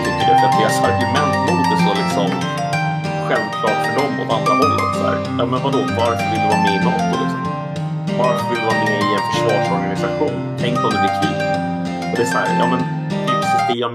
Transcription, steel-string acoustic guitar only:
Already playing: F2 D3 A#3 D4 F4
0.22 C3
0.53 D#3 G3 C4 G4
0.85 G2
1.15 D#3 G3 C4 G4
1.32 C4 G4
1.47 F2
1.78 F3 A3 C4 F4
2.10 C3
2.42 D3
2.73 D#3
3.04 G3 A#3 D#4 G4
3.35 A#2
3.66 G3 A#3 D#4 G4
3.99 C3
4.30 D#3 G3 C4 G4
4.46 C4 G4
4.62 G2
4.93 D#3 G3 C4 G4
5.25 C3
5.56 D#3 G3 C4 G4
5.72 C4 G4
5.88 G2
6.19 D#3 G3 C4 G4
6.50 F2
6.81 F3 A3 C4 F4
7.14 C3
7.45 D3
7.76 D#3
8.07 G3 A#3 D#4 G4
8.39 A#2
8.70 G3 A#3 D#4 G4
9.01 A#2
9.33 D3 A#3 D4 F4
9.66 F2
9.95 D3 A#3 D4 F4
10.28 C3
10.58 D#3 G3 C4 G4
10.75 C4 G4
10.91 G2
11.22 D#3 G3 C4 G4
11.54 F2
11.85 F3 A3 C4 F4
12.01 C4 F4
12.17 C3
12.47 F3 A3 C4 F4
12.79 D#3
13.10 G3 A#3 D#4 G4
13.42 A#2

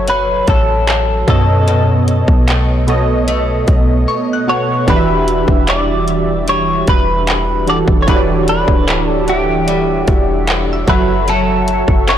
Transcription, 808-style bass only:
Already playing: F#1
0.48 A1
1.28 F#2
2.28 B1
3.68 B1
4.88 E1
5.48 E1
6.88 E1
7.88 E1
8.08 E1
8.68 D1
10.08 E1
10.88 F#1
11.88 F#1

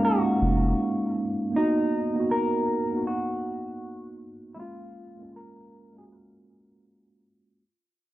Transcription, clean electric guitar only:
0.05 F#4
1.57 D#4
2.31 A#4
3.07 F#4
4.54 E4
4.59 F4
5.36 A#4
5.98 G#4
6.12 A#4

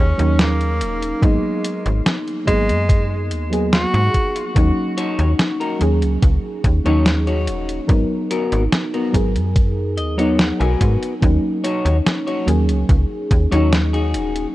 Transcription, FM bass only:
Already playing: D#2
0.19 D#2
0.81 D#1
1.22 G#1
1.86 G#1
2.48 G#1
2.69 F#2
3.31 D#2
3.94 G#2
4.56 D#2
5.19 D#2
5.81 D#2
6.02 C#2
6.23 C#2
6.64 D#2
6.86 D#2
7.48 D#1
7.89 G#1
8.52 G#1
9.14 G#1
9.35 F#2
9.98 D#2
10.60 B1
10.81 G#2
11.22 D#2
11.85 D#2
12.47 D#2
12.69 C#2
12.89 C#2
13.31 D#2
13.52 D#2
14.14 D#1

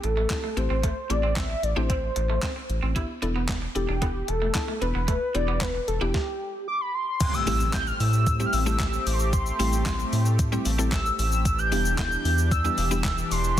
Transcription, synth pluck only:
0.30 A3 C4 E4 G4
0.57 A3 C4 E4 G4
1.10 A3 C4 E4 G4
1.76 A3 C4 E4 G4
2.96 B3 D4 E4 G4
3.22 B3 D4 E4 A4
3.75 B3 D4 E4 A4
4.02 B3 D4 E4 A4
4.55 B3 D4 E4 A4
4.81 B3 D4 E4 A4
5.34 B3 D4 E4 G4
6.01 B3 D4 E4 G4
7.47 G3 A3 C4 E4 G4
7.73 G3 A3 C4 E4 G4
8.40 G3 A3 C4 E4 G4
8.66 G3 A3 C4 E4 G4
9.59 G3 A3 C4 E4 G4
9.86 G3 A3 C4 E4 G4
10.52 G3 A3 C4 E4 G4
10.78 G3 A3 C4 E4 A4
11.72 G3 B3 D4 E4 G4
11.98 G3 B3 D4 E4 A4
12.64 G3 B3 D4 E4 G4
12.91 G3 B3 D4 E4 G4

